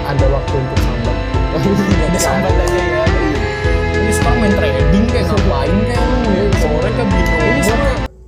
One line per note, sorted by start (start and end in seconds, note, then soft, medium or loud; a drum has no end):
0.00 0.14 F1 loud
0.00 0.18 D4 medium
0.00 0.75 D4 medium
0.00 0.19 E4 medium
0.00 0.77 E4 medium
0.00 0.19 F4 medium
0.00 0.78 A4 medium
0.00 1.35 A4 loud
0.00 0.14 B4 medium
0.00 1.32 D5 medium
0.00 3.61 E5 medium
0.00 3.61 A5 medium
0.00 5.92 E6 medium
0.18 0.42 F1 medium
0.18 0.42 D4 loud
0.18 0.43 E4 loud
0.18 0.43 F4 medium
0.18 0.43 B4 loud
0.18 kick loud
0.18 closed hi-hat medium
0.47 0.71 F1 medium
0.47 0.71 D4 medium
0.47 0.72 E4 medium
0.47 0.72 F4 medium
0.47 0.72 C5 loud
0.47 closed hi-hat medium
0.47 floor tom medium
0.75 1.00 F1 loud
0.75 1.05 A3 medium
0.75 1.00 D4 medium
0.75 1.05 D4 medium
0.75 1.01 E4 medium
0.75 1.05 E4 medium
0.75 1.01 F4 medium
0.75 1.03 A4 medium
0.75 1.01 B4 medium
0.75 kick loud
0.75 snare loud
0.75 clap medium
0.75 closed hi-hat medium
1.04 1.29 G1 medium
1.04 1.80 C4 medium
1.04 1.29 D4 medium
1.04 1.35 D4 soft
1.04 1.29 E4 medium
1.04 1.34 E4 medium
1.04 1.30 F4 medium
1.04 1.34 A4 medium
1.04 1.30 B4 medium
1.04 closed hi-hat medium
1.04 floor tom medium
1.33 1.58 F1 loud
1.33 2.20 E3 medium
1.33 1.63 F3 medium
1.33 1.63 A3 medium
1.33 1.58 C4 medium
1.33 1.64 C4 medium
1.33 1.58 E4 medium
1.33 2.20 E4 medium
1.33 1.62 E4 loud
1.33 1.59 F4 medium
1.33 1.59 A4 loud
1.33 1.61 A4 medium
1.33 3.63 C5 medium
1.33 kick loud
1.33 closed hi-hat medium
1.62 1.86 F1 loud
1.62 1.87 C4 medium
1.62 1.91 C4 medium
1.62 1.87 E4 medium
1.62 1.92 E4 medium
1.62 1.87 F4 medium
1.62 1.91 A4 medium
1.62 1.87 A4 medium
1.62 closed hi-hat medium
1.79 1.93 D4 medium
1.91 2.15 F1 loud
1.91 2.20 A3 medium
1.91 2.16 C4 medium
1.91 2.21 C4 medium
1.91 2.16 E4 medium
1.91 2.46 E4 medium
1.91 2.20 E4 medium
1.91 2.16 F4 medium
1.91 2.16 A4 medium
1.91 2.19 A4 medium
1.91 kick loud
1.91 snare loud
1.91 clap loud
1.91 closed hi-hat medium
2.19 2.44 F1 loud
2.19 2.44 C4 medium
2.19 3.06 C4 medium
2.19 2.44 E4 medium
2.19 3.08 E4 medium
2.19 2.45 F4 medium
2.19 3.07 A4 medium
2.19 2.45 A4 medium
2.19 closed hi-hat medium
2.19 floor tom medium
2.48 2.73 F1 medium
2.48 3.35 F3 medium
2.48 2.73 C4 medium
2.48 2.73 E4 medium
2.48 2.73 F4 medium
2.48 3.35 F4 medium
2.48 3.09 F4 loud
2.48 2.73 A4 loud
2.48 kick loud
2.48 closed hi-hat medium
2.77 3.02 F1 medium
2.77 3.02 C4 medium
2.77 3.02 E4 medium
2.77 3.02 F4 medium
2.77 3.03 A4 medium
2.77 closed hi-hat medium
2.77 floor tom medium
3.05 3.31 F1 loud
3.05 3.36 A3 medium
3.05 3.30 C4 medium
3.05 3.36 C4 medium
3.05 3.31 E4 medium
3.05 3.35 E4 medium
3.05 3.31 F4 medium
3.05 3.35 G4 loud
3.05 3.31 A4 medium
3.05 3.33 A4 medium
3.05 kick loud
3.05 snare loud
3.05 clap medium
3.05 closed hi-hat medium
3.34 3.59 F1 medium
3.34 3.59 C4 medium
3.34 3.64 C4 soft
3.34 3.59 E4 medium
3.34 3.63 E4 medium
3.34 3.60 F4 medium
3.34 3.60 G4 medium
3.34 5.34 G#4 loud
3.34 3.64 A4 medium
3.34 closed hi-hat medium
3.34 floor tom medium
3.63 3.88 E1 loud
3.63 3.93 E3 medium
3.63 5.06 E3 medium
3.63 4.47 E3 medium
3.63 3.89 B3 loud
3.63 3.93 B3 medium
3.63 5.06 E4 medium
3.63 3.89 E4 loud
3.63 3.94 E4 medium
3.63 3.89 G#4 medium
3.63 3.93 G#4 loud
3.63 5.93 B4 medium
3.63 3.89 B4 loud
3.63 3.91 B4 loud
3.63 5.93 E5 medium
3.63 5.93 G#5 medium
3.63 kick loud
3.63 closed hi-hat medium
3.92 4.17 E1 loud
3.92 4.17 B3 medium
3.92 4.17 E4 medium
3.92 4.21 E4 medium
3.92 4.18 G#4 medium
3.92 4.22 G#4 medium
3.92 4.22 B4 medium
3.92 4.18 B4 medium
3.92 closed hi-hat medium
4.21 4.46 E1 loud
4.21 4.46 B3 medium
4.21 4.51 B3 medium
4.21 4.46 E4 medium
4.21 4.51 E4 medium
4.21 4.46 G#4 medium
4.21 4.50 G#4 medium
4.21 4.47 B4 loud
4.21 4.49 B4 medium
4.21 kick loud
4.21 snare loud
4.21 clap medium
4.21 closed hi-hat medium
4.50 4.75 E1 loud
4.50 4.75 B3 medium
4.50 4.75 E4 medium
4.50 5.38 E4 soft
4.50 5.38 G#4 medium
4.50 4.76 G#4 medium
4.50 5.37 B4 medium
4.50 4.76 B4 medium
4.50 closed hi-hat medium
4.50 floor tom medium
4.65 snare soft
4.78 5.04 E1 loud
4.78 5.03 B3 loud
4.78 5.04 E4 loud
4.78 5.04 G#4 loud
4.78 5.04 D5 loud
4.78 kick loud
4.78 closed hi-hat medium
5.08 5.32 E1 medium
5.08 5.33 B3 medium
5.08 5.33 E4 medium
5.08 5.33 G#4 medium
5.08 5.33 B4 loud
5.08 closed hi-hat medium
5.08 floor tom medium
5.37 5.61 E1 loud
5.37 5.66 B2 medium
5.37 5.62 B3 medium
5.37 5.67 B3 medium
5.37 5.66 B3 medium
5.37 5.62 E4 medium
5.37 5.67 E4 medium
5.37 5.62 G#4 medium
5.37 5.66 G#4 medium
5.37 5.65 B4 medium
5.37 5.62 D5 medium
5.37 kick loud
5.37 snare loud
5.37 clap medium
5.37 closed hi-hat medium
5.66 5.90 G#1 loud
5.66 5.91 B3 medium
5.66 5.91 E4 medium
5.66 5.96 E4 soft
5.66 5.91 G#4 medium
5.66 5.96 G#4 medium
5.66 5.95 B4 medium
5.66 5.91 B4 loud
5.66 closed hi-hat medium
5.66 floor tom medium
5.95 6.19 A1 loud
5.95 6.53 A2 medium
5.95 6.79 A2 medium
5.95 6.81 D3 medium
5.95 7.12 E3 loud
5.95 6.20 A3 loud
5.95 6.53 A3 medium
5.95 6.20 C4 loud
5.95 6.53 C4 loud
5.95 6.81 D4 loud
5.95 6.20 E4 loud
5.95 6.20 A4 loud
5.95 6.55 A4 medium
5.95 8.06 C5 medium
5.95 6.20 C5 loud
5.95 6.54 C5 loud
5.95 8.06 E5 medium
5.95 8.06 A5 medium
5.95 8.06 E6 medium
5.95 kick loud
5.95 crash medium
5.95 ride medium
6.24 6.49 A3 medium
6.24 6.49 C4 medium
6.24 6.49 E4 medium
6.24 6.50 A4 medium
6.24 6.50 C5 loud
6.24 floor tom medium
6.24 ride medium
6.38 6.50 A1 loud
6.52 6.77 A1 loud
6.52 6.77 A3 medium
6.52 6.82 A3 medium
6.52 6.78 C4 medium
6.52 6.83 C4 medium
6.52 6.78 E4 medium
6.52 6.67 E4 medium
6.52 6.78 A4 medium
6.52 6.82 A4 medium
6.52 6.81 C5 medium
6.52 6.78 D5 medium
6.52 kick loud
6.52 snare loud
6.52 clap medium
6.52 ride medium
6.81 7.05 B1 loud
6.81 7.07 A3 medium
6.81 7.11 A3 medium
6.81 7.15 C4 medium
6.81 7.07 C4 medium
6.81 7.11 C4 medium
6.81 7.07 E4 medium
6.81 7.12 A4 medium
6.81 7.07 A4 medium
6.81 7.07 B4 medium
6.81 7.11 C5 medium
6.81 ride medium
6.96 floor tom medium
7.10 7.35 A1 loud
7.10 7.69 A2 loud
7.10 7.96 C3 medium
7.10 8.06 E3 loud
7.10 7.35 A3 medium
7.10 7.68 A3 medium
7.10 7.35 C4 medium
7.10 7.96 C4 medium
7.10 7.68 C4 loud
7.10 7.35 E4 medium
7.10 7.72 E4 loud
7.10 7.35 A4 medium
7.10 7.70 A4 medium
7.10 7.36 C5 loud
7.10 7.70 C5 loud
7.10 kick loud
7.10 ride medium
7.39 7.63 B1 medium
7.39 7.64 A3 medium
7.39 7.64 C4 medium
7.39 7.64 E4 medium
7.39 7.64 A4 medium
7.39 7.64 C5 medium
7.39 ride medium
7.68 7.92 A1 loud
7.68 7.93 A3 medium
7.68 7.98 A3 medium
7.68 7.93 C4 medium
7.68 7.98 C4 medium
7.68 7.99 D4 loud
7.68 7.93 E4 medium
7.68 7.93 A4 medium
7.68 7.97 A4 medium
7.68 7.93 C5 medium
7.68 7.96 C5 medium
7.68 kick loud
7.68 snare loud
7.68 clap loud
7.68 ride medium
7.83 floor tom medium
7.97 8.06 A1 medium
7.97 8.06 A3 medium
7.97 8.06 A3 soft
7.97 8.06 C4 medium
7.97 8.06 C4 soft
7.97 8.06 C4 medium
7.97 8.06 E4 medium
7.97 8.06 A4 medium
7.97 8.06 A4 soft
7.97 8.06 C5 medium
7.97 ride medium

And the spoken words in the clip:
ada waktu untuk sambat. Tapi ya udah sambat aja ya gitu. Oh, ya sekarang main trading kayak ngapain kayak lu? Main Kayak korek ke binomo kayaknya semua kayak